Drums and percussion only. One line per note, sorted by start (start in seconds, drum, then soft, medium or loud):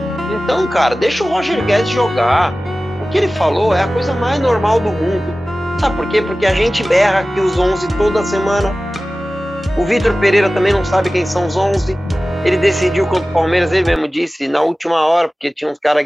5.79 kick loud
5.79 closed hi-hat medium
6.49 kick medium
6.49 closed hi-hat medium
6.83 cross-stick loud
6.83 closed hi-hat medium
7.53 kick medium
7.53 closed hi-hat medium
7.90 kick loud
7.90 closed hi-hat medium
8.59 kick medium
8.59 closed hi-hat medium
8.94 cross-stick loud
8.94 closed hi-hat medium
9.63 kick medium
9.63 closed hi-hat medium
10.00 kick loud
10.00 closed hi-hat medium
10.70 kick medium
10.70 closed hi-hat medium
11.04 cross-stick loud
11.04 closed hi-hat medium
11.74 kick medium
11.74 closed hi-hat medium
12.10 kick loud
12.10 closed hi-hat medium
12.82 closed hi-hat medium
13.15 cross-stick loud
13.15 closed hi-hat medium
13.85 kick medium
13.85 closed hi-hat medium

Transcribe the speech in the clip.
Então, cara, deixa o Roger Guedes jogar. O que ele falou é a coisa mais normal do mundo. Sabe por quê? Porque a gente berra aqui os 11 toda semana. O Vitor Pereira também não sabe quem são os 11. Ele decidiu contra o Palmeiras, ele mesmo disse, na última hora, porque tinha uns caras